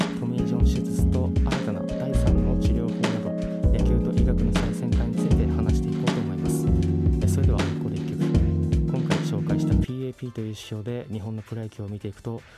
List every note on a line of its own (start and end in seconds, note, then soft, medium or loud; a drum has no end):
0.00 0.24 F3 medium
0.00 0.25 G#3 medium
0.00 0.25 A#3 medium
0.00 0.25 C#4 medium
0.00 0.26 G#4 medium
0.00 snare loud
0.00 clap medium
0.00 closed hi-hat medium
0.37 1.72 F3 medium
0.37 1.72 G#3 medium
0.37 1.73 A#3 medium
0.37 1.73 C#4 medium
0.37 1.73 G#4 medium
0.37 muted fingered electric bass stroke soft
0.37 closed hi-hat medium
0.60 0.72 C2 medium
0.60 kick medium
0.76 muted fingered electric bass stroke soft
0.76 closed hi-hat medium
0.99 1.29 F2 medium
0.99 kick medium
1.14 closed hi-hat medium
1.36 kick medium
1.36 closed hi-hat soft
1.51 1.73 C5 medium
1.51 snare medium
1.51 clap medium
1.51 closed hi-hat medium
1.75 1.89 C#5 medium
1.89 2.11 D#5 medium
1.89 muted fingered electric bass stroke soft
1.89 snare soft
1.89 closed hi-hat medium
2.12 2.25 A#1 medium
2.12 2.48 C#5 medium
2.12 snare soft
2.12 closed hi-hat soft
2.26 2.57 F1 medium
2.26 3.28 F3 medium
2.26 3.29 G#3 medium
2.26 3.29 B3 medium
2.26 3.29 D#4 medium
2.26 2.36 G4 medium
2.26 kick loud
2.26 closed hi-hat medium
2.35 3.33 G#4 medium
2.65 kick medium
2.65 closed hi-hat medium
2.88 snare soft
2.88 closed hi-hat soft
3.03 3.25 C#5 medium
3.03 snare loud
3.03 clap medium
3.03 closed hi-hat medium
3.27 3.62 D#5 medium
3.42 muted fingered electric bass stroke soft
3.42 closed hi-hat medium
3.64 3.76 G1 medium
3.64 4.00 B4 medium
3.64 kick medium
3.77 3.98 A#1 medium
3.77 4.93 F3 medium
3.77 4.93 G#3 medium
3.77 4.94 A#3 medium
3.77 4.94 D4 medium
3.77 3.88 G4 medium
3.77 closed hi-hat medium
3.87 4.98 G#4 medium
4.04 muted fingered electric bass stroke soft
4.17 4.66 F1 medium
4.17 kick medium
4.17 closed hi-hat medium
4.39 closed hi-hat soft
4.55 snare medium
4.55 clap medium
4.55 closed hi-hat medium
4.92 kick medium
4.92 snare soft
4.92 closed hi-hat medium
5.15 5.28 F3 medium
5.15 5.29 G#3 medium
5.15 5.29 A#3 medium
5.15 5.29 D4 medium
5.15 5.30 G#4 medium
5.15 snare soft
5.15 closed hi-hat soft
5.29 5.61 D#2 loud
5.29 6.32 D#3 medium
5.29 6.32 F#3 medium
5.29 6.33 A#3 medium
5.29 6.33 C#4 medium
5.29 6.33 F#4 medium
5.29 kick loud
5.29 closed hi-hat medium
5.68 kick medium
5.68 closed hi-hat medium
5.92 snare soft
5.92 closed hi-hat soft
6.07 snare loud
6.07 clap medium
6.07 closed hi-hat medium
6.43 7.79 D#3 medium
6.43 7.80 A#3 medium
6.43 7.80 C#4 medium
6.43 7.80 F4 medium
6.43 7.79 F#4 medium
6.43 muted fingered electric bass stroke soft
6.43 closed hi-hat medium
6.67 7.09 F2 medium
6.67 kick medium
6.83 closed hi-hat medium
7.06 kick medium
7.21 7.70 F#2 medium
7.21 closed hi-hat medium
7.43 kick medium
7.43 closed hi-hat soft
7.58 snare loud
7.58 clap medium
7.58 closed hi-hat medium
7.96 snare soft
7.96 closed hi-hat medium
8.19 8.32 D#3 medium
8.19 8.32 F#3 medium
8.19 8.33 A#3 medium
8.19 8.33 C#4 medium
8.19 8.33 F4 medium
8.19 snare soft
8.19 closed hi-hat soft
8.34 8.65 F2 medium
8.34 9.36 D#3 medium
8.34 9.36 F3 medium
8.34 9.37 A3 medium
8.34 9.37 C4 medium
8.34 8.43 E4 medium
8.34 kick loud
8.34 closed hi-hat medium
8.43 9.41 F4 medium
8.72 kick medium
8.72 closed hi-hat medium
8.96 snare soft
8.96 closed hi-hat soft
9.11 snare loud
9.11 clap medium
9.11 closed hi-hat medium
9.47 9.85 D#3 medium
9.47 9.85 F3 medium
9.47 9.85 A3 medium
9.47 9.85 C4 medium
9.47 9.85 D#4 medium
9.47 muted fingered electric bass stroke soft
9.47 closed hi-hat medium
9.71 9.84 G2 medium
9.71 kick medium
9.71 closed hi-hat soft